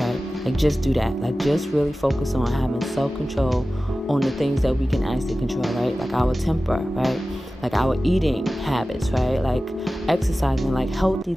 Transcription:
Already playing: tine electric piano G3 D4 E4 F#4
0.00 snare
0.35 snare
0.55 fingered electric bass E1, kick
0.70 closed hi-hat
1.04 tine electric piano G3 D4 E4 F#4
1.40 snare, closed hi-hat
2.09 fingered electric bass F#1, tine electric piano A3 E4 F#4 G#4, kick, closed hi-hat
2.46 closed hi-hat
2.67 tine electric piano A3 E4 F#4 G#4
2.81 snare, closed hi-hat
3.37 fingered electric bass F#1, kick
3.51 kick, snare, closed hi-hat
3.88 tine electric piano A3 E4 F#4 G#4
4.22 snare, closed hi-hat
4.57 fingered electric bass B1, kick
4.92 fingered electric bass E1, tine electric piano G3 D4 E4 F#4, kick, closed hi-hat
5.29 closed hi-hat
5.48 tine electric piano G3 D4 E4 F#4
5.63 snare, closed hi-hat
5.99 snare
6.20 fingered electric bass E1, kick
6.34 closed hi-hat
6.69 tine electric piano G3 D4 E4 F#4
7.05 snare, closed hi-hat
7.74 fingered electric bass F#1, tine electric piano A3 E4 F#4 G#4, kick, closed hi-hat
8.32 tine electric piano A3 E4 F#4 G#4
8.46 snare, closed hi-hat
9.02 fingered electric bass F#1, kick
9.16 kick, snare, closed hi-hat
9.53 tine electric piano A3 E4 F#4 G#4
9.87 snare, closed hi-hat
10.22 fingered electric bass B1, kick
10.56 fingered electric bass E1, tine electric piano G3 D4 E4 F#4, closed hi-hat
10.93 closed hi-hat
11.13 tine electric piano G3 D4 E4 F#4

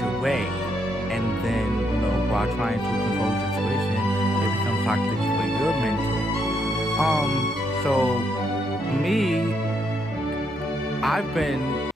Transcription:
Already playing: double bass section B1, cello section B2, viola section F#3 B3, violin section F#4 B4 F#5
0.25 double bass section F#1, cello section F#2, viola section E3 C#4, violin section F#4 A#4 D5
0.66 viola section F#3 A#3, violin section E4 C#5
1.07 viola section E3 C#4, violin section F#4 A#4 C#5
1.48 double bass section B1, cello section B2, viola section D3 B3, violin section F#4 B4
1.90 viola section F#3 D4, violin section D4 D5
2.35 viola section D3 B3, violin section F#4 B4
2.77 double bass section G1, cello section G2, viola section D3 B3, violin section G4 B4 G5
3.18 viola section G3 D4, violin section D4 D5
3.57 viola section D3 B3, violin section G4 B4 A5
3.97 viola section G3 B3, violin section G4 B4 B5
4.37 viola section E3 G3, violin section E4 G4
4.76 viola section G3 B3, violin section G4 B4
5.16 double bass section A1, cello section A2, viola section E3 C#4, violin section C#4 A4 A5
5.57 viola section A3 E4, violin section E4 C#5
5.96 viola section E3 C#4, violin section C#4 A4 B5
6.34 viola section F#3 C#4, violin section A4 C#6
6.73 viola section A3, violin section F#4 C#5
7.14 viola section F#3 C#4, violin section A4
7.54 double bass section G1, cello section G2, viola section G3 D4, violin section B4 D5 B5
7.97 viola section B3, violin section G4 B4
8.37 viola section G3 D4, violin section B4 D5 F#5
8.80 double bass section A1, cello section A2, viola section E3 C#4, violin section C#4 A4 E5
9.23 viola section A3 E4, violin section E4 C#5
9.67 viola section E3 C#4, violin section C#4 A4
10.11 double bass section D2, cello section D3, viola section F#3 D4, violin section A4 D5
10.58 viola section A3 F#4, violin section F#4 D5
11.08 viola section F#3 D4, violin section A4
11.55 viola section A3 F#4, violin section F#4 B4 D5 B5

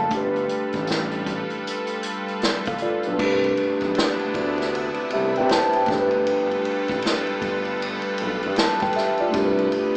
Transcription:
Already playing: tine electric piano F3 A3 B3 F5 A5, ambient pad G3 B4
0.09 analog synth bass G1, ambient pad G3 F4 A4 B4, tine electric piano A3 D4, kick, closed hi-hat
0.15 tine electric piano G4 B4
0.36 closed hi-hat
0.49 closed hi-hat
0.73 analog synth bass A1, kick, closed hi-hat
0.87 snare, closed hi-hat
1.11 closed hi-hat
1.26 kick, closed hi-hat
1.50 closed hi-hat
1.67 closed hi-hat
1.87 closed hi-hat
2.03 closed hi-hat
2.28 closed hi-hat
2.42 analog synth bass G1, snare, closed hi-hat
2.65 analog synth bass G1, tine electric piano A4 F5, kick, closed hi-hat
2.78 tine electric piano D5, closed hi-hat
2.83 tine electric piano F4
3.03 tine electric piano B4, closed hi-hat
3.07 analog synth bass B1, tine electric piano D4
3.17 analog synth bass C2, ambient pad C3 B3 D4 E4, tine electric piano A3 D4, kick, crash
3.23 tine electric piano G4 B4
3.44 ride
3.57 ride
3.81 analog synth bass B1, kick, ride
3.95 snare, ride
4.19 analog synth bass D2, ride
4.34 analog synth bass D2, kick, ride
4.58 snare, ride
4.75 ride
4.94 ride
5.10 tine electric piano G4 E5, ride
5.15 analog synth bass C2
5.36 analog synth bass C3, tine electric piano B4 G5, ride
5.49 tine electric piano C5 A5, snare, ride
5.73 tine electric piano B4 G5, ride
5.86 analog synth bass G1, ambient pad G3 F4 A4 B4, tine electric piano A3 D4, kick, ride
5.91 tine electric piano G4 A4, snare
6.01 tine electric piano B4
6.11 ride
6.27 ride
6.51 ride
6.65 ride
6.88 analog synth bass A1, kick, ride
7.02 snare, ride
7.27 ride
7.31 analog synth bass G1
7.42 analog synth bass G1, kick, ride
7.65 ride
7.82 ride
8.02 ride
8.18 analog synth bass B1, ride
8.43 analog synth bass G2, ride
8.56 tine electric piano A5, snare, ride
8.80 tine electric piano B4 G5, kick, ride
8.93 tine electric piano G4 E5, ride
8.98 snare
9.18 tine electric piano F4 D5, ride
9.30 tine electric piano A3 D4, ambient pad D4, ride
9.34 analog synth bass C2, ambient pad C3 B3 E4, tine electric piano G4, kick
9.39 tine electric piano A#4
9.45 tine electric piano B4
9.59 ride
9.72 ride

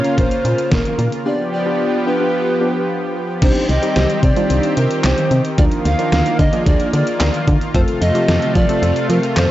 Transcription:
Already playing: analog synth pad C#3 A#3 F4, pan flute C#5
0.04 synth keys A#3 C#4 F4 A#4, closed hi-hat
0.18 fm bass A#1, pan flute C5, kick, closed hi-hat
0.31 closed hi-hat
0.45 fm bass A#2, synth keys A#3 C#4 F4 A#4, closed hi-hat
0.58 closed hi-hat
0.72 fm bass A#1, pan flute A#4, kick, snare, closed hi-hat
0.85 closed hi-hat
0.99 fm bass A#2, closed hi-hat
1.12 closed hi-hat
1.26 analog synth pad F3 B3 G4, synth keys B3 D4 F4 G4, pan flute D5
1.53 pan flute D5
1.66 synth keys B3 D4 F4 G4
2.07 synth keys B3 D4 F4 G4, pan flute B4
2.20 synth keys B3 D4 F4 G4
2.61 synth keys B3 D4 F4 G4
3.42 fm bass C2, analog synth pad D#3 C4 G4, synth keys G3 C4 D4 D#4 G4, pan flute C5, kick, closed hi-hat, crash
3.55 closed hi-hat
3.69 fm bass C2, pan flute D#5, closed hi-hat
3.83 synth keys G3 C4 D#4 G4, closed hi-hat
3.96 fm bass C2, snare, closed hi-hat
4.10 closed hi-hat
4.23 fm bass C3, pan flute D5, kick, closed hi-hat
4.36 synth keys G3 C4 D4 D#4 F4, closed hi-hat
4.50 fm bass C2, closed hi-hat
4.63 closed hi-hat
4.77 fm bass C3, pan flute A#4, closed hi-hat
4.91 closed hi-hat
5.04 fm bass C2, pan flute C5, snare, clap, closed hi-hat
5.18 closed hi-hat
5.31 fm bass C3, closed hi-hat
5.45 closed hi-hat
5.58 fm bass D2, synth keys F3 A#3 D4 F4 A#4, analog synth pad A#3 F4, pan flute D5, kick, closed hi-hat
5.71 closed hi-hat
5.85 fm bass D2, pan flute F5, closed hi-hat
5.99 synth keys F3 A#3 D4 F4 A#4, closed hi-hat
6.12 fm bass D2, snare, closed hi-hat
6.26 closed hi-hat
6.39 fm bass D3, pan flute D#5, kick, closed hi-hat
6.53 synth keys F3 A#3 D4 F4 G#4, closed hi-hat
6.66 fm bass D2, pan flute D5, kick, closed hi-hat
6.80 closed hi-hat
6.93 fm bass D3, pan flute D5, closed hi-hat
7.07 closed hi-hat
7.20 fm bass D2, snare, clap, closed hi-hat
7.34 closed hi-hat
7.48 fm bass D3, kick, closed hi-hat
7.61 closed hi-hat
7.74 fm bass F2, analog synth pad C3 A3, synth keys F3 A3 C4 F4 A4, pan flute C5, kick, closed hi-hat
7.88 closed hi-hat
8.01 fm bass F2, pan flute D#5, closed hi-hat
8.15 synth keys F3 A3 C4 F4 G4, closed hi-hat
8.28 fm bass F2, snare, closed hi-hat
8.42 closed hi-hat
8.55 fm bass F3, pan flute D5, kick, closed hi-hat
8.69 synth keys F3 A3 C4 F4 A4, closed hi-hat
8.82 fm bass F2, closed hi-hat
8.96 closed hi-hat
9.09 fm bass F3, pan flute A#4, closed hi-hat
9.23 closed hi-hat
9.36 fm bass F2, pan flute C5, snare, clap, closed hi-hat

